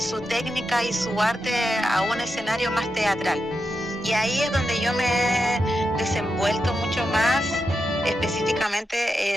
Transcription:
0.00 0.21 A1 medium
0.00 0.24 A4 loud
0.05 0.21 F#3 soft
0.05 0.21 A3 soft
0.05 0.21 D4 soft
0.22 0.35 F#3 soft
0.22 0.35 A3 soft
0.22 0.36 D4 soft
0.22 0.42 D5 medium
0.40 0.73 E2 medium
0.40 0.77 C#5 medium
0.58 0.73 F#3 soft
0.58 0.74 G3 soft
0.58 0.74 E4 medium
0.75 1.03 F#3 soft
0.75 1.03 G3 soft
0.75 1.03 E4 soft
0.75 0.91 B4 medium
0.91 1.25 B1 medium
0.91 1.11 B4 medium
1.09 1.24 F#3 soft
1.09 1.24 G3 soft
1.09 1.25 E4 soft
1.09 1.28 G4 medium
1.25 1.39 F#3 soft
1.25 1.39 G3 soft
1.25 1.39 E4 soft
1.25 1.43 G5 medium
1.42 1.77 A2 medium
1.42 1.80 F#5 loud
1.61 1.77 A3 soft
1.61 1.77 C#4 soft
1.61 1.77 E4 medium
1.78 2.07 A3 soft
1.78 2.07 C#4 soft
1.78 2.07 E4 soft
1.78 1.94 E5 medium
1.95 2.29 E2 medium
1.95 2.16 E5 loud
2.15 2.29 A3 soft
2.15 2.29 C#4 soft
2.15 2.29 E4 soft
2.15 2.31 C#5 medium
2.30 2.44 A3 soft
2.30 2.44 C#4 soft
2.30 2.44 E4 medium
2.30 2.46 C#5 medium
2.47 2.81 D2 medium
2.47 2.85 B4 loud
2.66 2.81 F#3 soft
2.66 2.82 D4 soft
2.66 2.82 E4 soft
2.83 3.11 F#3 medium
2.83 3.11 D4 soft
2.83 3.12 E4 medium
2.83 2.99 A4 medium
2.99 3.34 A1 medium
2.99 3.53 A4 loud
3.18 3.33 F#3 soft
3.18 3.33 D4 soft
3.18 3.34 E4 medium
3.34 3.48 F#3 soft
3.34 3.48 D4 soft
3.34 3.48 E4 soft
3.51 3.86 E2 medium
3.51 4.22 G4 loud
3.70 3.85 G3 soft
3.70 3.85 B3 soft
3.70 3.86 E4 medium
3.86 4.15 G3 soft
3.86 4.15 B3 soft
3.86 4.16 E4 soft
4.04 4.38 B1 medium
4.23 4.37 G3 soft
4.23 4.38 B3 soft
4.23 4.38 E4 medium
4.38 4.52 G3 soft
4.38 4.53 B3 soft
4.38 4.52 E4 soft
4.38 4.54 D5 loud
4.38 4.54 D5 medium
4.54 4.90 E2 medium
4.54 4.88 C#5 loud
4.54 4.89 C#5 medium
4.54 bodhran medium
4.75 4.90 G3 soft
4.75 4.91 B3 soft
4.75 4.91 E4 medium
4.91 5.20 G3 soft
4.91 5.20 B3 soft
4.91 5.20 E4 medium
4.91 5.06 B4 medium
4.91 bodhran medium
5.06 5.43 B1 medium
5.06 5.27 B4 loud
5.06 5.27 B4 medium
5.06 bodhran medium
5.26 5.42 G3 soft
5.26 5.42 B3 soft
5.26 5.42 E4 medium
5.26 5.44 G4 medium
5.26 bodhran soft
5.42 5.56 G3 soft
5.42 5.57 B3 soft
5.42 5.57 E4 soft
5.42 5.59 A4 medium
5.42 5.58 A4 medium
5.42 bodhran medium
5.59 5.94 D2 medium
5.59 5.96 A4 medium
5.59 5.93 A4 loud
5.59 bodhran medium
5.79 5.93 F#3 medium
5.79 5.94 A3 soft
5.79 5.94 D4 soft
5.94 6.23 F#3 soft
5.94 6.24 A3 soft
5.94 6.24 D4 medium
5.94 6.13 G4 medium
5.94 6.12 G4 medium
5.94 bodhran medium
6.11 6.46 A1 medium
6.11 6.49 F#4 loud
6.11 6.45 F#4 medium
6.11 bodhran medium
6.31 6.46 F#3 soft
6.31 6.46 A3 soft
6.31 6.47 D4 soft
6.31 bodhran soft
6.47 6.60 F#3 soft
6.47 6.60 A3 soft
6.47 6.61 D4 medium
6.47 6.64 A4 medium
6.47 6.60 A4 loud
6.47 bodhran medium
6.59 6.66 D5 medium
6.63 6.98 C#2 medium
6.63 6.82 C#5 medium
6.63 7.01 C#5 loud
6.63 bodhran loud
6.82 6.98 E3 medium
6.82 6.98 A3 soft
6.82 6.98 C#4 medium
6.82 6.98 C#5 medium
6.98 7.28 E3 medium
6.98 7.28 A3 soft
6.98 7.28 C#4 medium
6.98 7.09 D5 medium
6.98 7.18 D5 loud
6.98 bodhran medium
7.09 7.16 F#5 medium
7.15 7.50 C#2 medium
7.15 7.50 E5 medium
7.15 7.52 E5 loud
7.15 bodhran medium
7.35 7.50 E3 soft
7.35 7.50 A3 soft
7.35 7.50 C#4 medium
7.35 bodhran soft
7.51 7.64 E3 soft
7.51 7.65 A3 soft
7.51 7.65 C#4 medium
7.51 7.68 E5 medium
7.51 7.60 E5 loud
7.51 bodhran medium
7.67 8.02 D2 medium
7.67 8.05 D5 loud
7.67 8.06 D5 loud
7.67 bodhran medium
7.88 8.02 F#3 soft
7.88 8.02 A3 medium
7.88 8.03 D4 medium
8.03 8.32 F#3 soft
8.03 8.32 A3 soft
8.03 8.32 D4 soft
8.03 8.23 B4 loud
8.03 8.21 B4 medium
8.03 bodhran medium
8.12 bodhran medium
8.19 8.55 A1 medium
8.19 8.57 A4 medium
8.19 8.58 A4 loud
8.19 bodhran medium
8.39 8.55 F#3 soft
8.39 8.56 A3 soft
8.39 8.56 D4 medium
8.39 bodhran soft
8.56 8.63 F#3 soft
8.56 8.63 A3 soft
8.56 8.63 D4 medium
8.56 8.63 D5 medium
8.56 8.63 D5 loud
8.56 bodhran medium

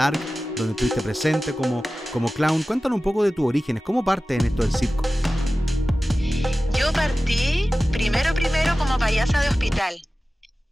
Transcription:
0.00 0.13 D#1 medium
0.00 4.39 D#4 medium
0.00 4.43 F#4 medium
0.14 0.98 E1 loud
0.14 snare loud
0.14 closed hi-hat medium
0.27 closed hi-hat soft
0.36 closed hi-hat soft
0.57 closed hi-hat medium
0.78 open hi-hat loud
0.91 closed hi-hat medium
0.91 low woodblock medium
0.99 1.83 D#1 loud
0.99 kick loud
0.99 closed hi-hat medium
1.21 closed hi-hat medium
1.34 closed hi-hat soft
1.34 low woodblock medium
1.42 closed hi-hat medium
1.63 closed hi-hat medium
1.63 low woodblock soft
1.85 2.68 E1 loud
1.85 snare loud
1.85 closed hi-hat medium
1.98 closed hi-hat soft
2.06 closed hi-hat medium
2.27 closed hi-hat medium
2.49 kick loud
2.49 open hi-hat loud
2.61 closed hi-hat medium
4.40 5.24 D#1 loud
4.40 9.79 D#4 medium
4.40 9.79 A#4 medium
4.40 kick loud
4.40 closed hi-hat medium
4.61 closed hi-hat medium
4.74 kick medium
4.74 closed hi-hat soft
4.74 low woodblock medium
4.83 closed hi-hat medium
5.04 open hi-hat medium
5.04 low woodblock soft
5.25 6.09 E1 loud
5.25 snare loud
5.25 clap medium
5.25 closed hi-hat medium
5.38 closed hi-hat soft
5.47 closed hi-hat medium
5.68 closed hi-hat medium
5.89 kick loud
6.02 closed hi-hat medium
6.10 6.94 D#1 loud
6.10 kick loud
6.10 closed hi-hat medium
6.32 closed hi-hat medium
6.44 closed hi-hat soft
6.44 low woodblock medium
6.53 closed hi-hat medium
6.74 kick medium
6.74 open hi-hat medium
6.74 low woodblock medium
6.95 7.79 E1 loud
6.95 snare loud
6.95 clap loud
6.95 closed hi-hat medium
7.08 closed hi-hat soft
7.17 closed hi-hat medium
7.38 closed hi-hat medium
7.72 closed hi-hat medium
7.72 low woodblock medium
7.80 8.64 D#1 loud
7.80 kick loud
7.80 closed hi-hat medium
8.02 closed hi-hat soft
8.15 kick medium
8.15 closed hi-hat soft
8.15 low woodblock medium
8.23 closed hi-hat medium
8.44 open hi-hat medium
8.44 low woodblock medium
8.66 9.49 E1 loud
8.66 snare loud
8.66 clap medium
8.66 closed hi-hat medium
8.79 closed hi-hat soft
8.87 closed hi-hat medium
9.08 closed hi-hat medium
9.29 kick loud
9.42 closed hi-hat medium
9.51 9.79 D#1 loud
9.51 kick loud
9.51 closed hi-hat medium
9.72 snare medium
9.72 closed hi-hat soft

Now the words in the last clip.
ARC, donde estuviste presente como, como clown. Cuéntanos un poco de tus orígenes, ¿cómo parte en esto del circo? Yo partí primero, primero como payasa de hospital.